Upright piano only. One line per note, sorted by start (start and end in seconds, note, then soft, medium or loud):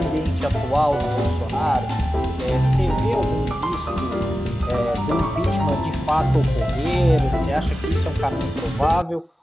0.00 0.24 C4 medium
0.00 0.24 E4 medium
0.04 0.27 A4 medium
0.04 0.27 E5 medium
0.04 0.27 F5 medium
0.04 0.26 A5 medium
0.54 0.90 A4 medium
0.54 0.90 E5 medium
0.54 0.76 F5 medium
0.54 0.90 A5 medium
0.93 1.01 F#4 medium
0.93 1.01 B4 medium
0.93 1.01 D5 medium
0.93 1.01 F#5 medium
1.03 1.16 F#4 medium
1.03 1.26 B4 medium
1.03 1.25 D5 medium
1.03 1.25 F#5 medium
1.16 1.25 B3 medium
1.16 1.25 D4 medium
1.16 1.25 F#4 medium
1.16 1.25 G#4 medium
1.51 1.64 B3 medium
1.51 1.64 D4 medium
1.51 1.64 F#4 medium
1.51 1.64 G#4 medium
1.51 1.65 G#5 medium
1.66 1.75 F#5 medium
1.78 1.91 G5 medium
1.89 1.99 A5 loud
2.02 2.24 G5 medium
2.13 2.23 A3 medium
2.13 2.23 C4 medium
2.13 2.23 E4 medium
2.13 2.23 G4 loud
2.48 2.62 A3 medium
2.48 2.61 C4 medium
2.48 2.62 E4 medium
2.48 2.62 G4 medium
2.48 2.64 A5 loud
2.65 2.74 G5 medium
2.75 2.88 G#5 medium
2.87 2.97 G#3 medium
2.87 2.97 C4 medium
2.87 2.97 D#4 medium
2.87 2.97 G4 medium
2.87 2.99 A#5 loud
3.02 3.23 G#5 medium
3.12 3.45 G#3 medium
3.12 3.45 C4 medium
3.12 3.46 D4 medium
3.12 3.46 G#4 medium
3.51 3.63 D6 loud
3.63 3.72 C6 loud
3.74 3.87 D6 medium
3.87 3.96 G3 medium
3.87 3.96 A#3 medium
3.87 3.96 D4 medium
3.87 3.96 F4 medium
3.87 3.97 D#6 loud
3.98 4.20 D6 medium
4.11 4.44 G3 medium
4.11 4.44 A#3 medium
4.11 4.44 D4 medium
4.11 4.45 F4 medium
4.63 4.71 D#6 loud
4.70 4.83 G3 medium
4.70 4.84 A#3 medium
4.70 4.84 D4 medium
4.70 4.84 F#4 medium
4.74 4.87 D6 medium
4.88 4.96 F#5 medium
4.97 5.11 A#5 medium
5.10 5.19 G3 medium
5.10 5.19 A3 medium
5.10 5.19 C#4 medium
5.10 5.20 E4 medium
5.10 5.20 D6 loud
5.22 5.35 C#6 medium
5.36 5.45 E5 medium
5.45 5.58 G3 medium
5.45 5.58 A3 medium
5.45 5.59 C#4 medium
5.45 5.59 G4 medium
5.45 5.60 G5 loud
5.60 5.69 A#5 loud
5.70 6.06 F3 medium
5.70 6.06 A3 medium
5.70 6.06 C4 medium
5.70 6.07 E4 medium
5.70 6.07 A5 medium
6.11 6.20 G5 medium
6.19 6.32 F3 medium
6.19 6.32 A3 medium
6.19 6.32 C4 medium
6.19 6.33 F4 medium
6.19 6.34 F5 medium
6.35 6.44 A4 medium
6.48 6.60 C5 medium
6.61 6.69 E5 loud
6.72 6.85 F5 medium
6.85 6.93 G5 medium
6.95 7.08 A5 loud
7.10 7.18 F#5 medium
7.20 7.33 G5 loud
7.32 7.41 F3 medium
7.32 7.41 A3 medium
7.32 7.42 C4 medium
7.32 7.41 E4 medium
7.32 7.39 E5 loud
8.31 8.40 F3 medium
8.31 8.40 A3 medium
8.31 8.40 C4 medium
8.31 8.40 D4 medium
8.31 8.41 E4 medium